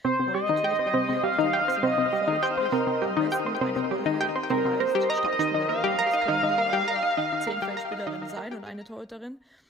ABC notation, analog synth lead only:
X:1
M:4/4
L:1/8
Q:1/4=101
K:Cm
V:1 name="Analog synth lead"
c e3 f2 e2 | c B2 z4 B | c e2 f4- f- | f6 z2 |]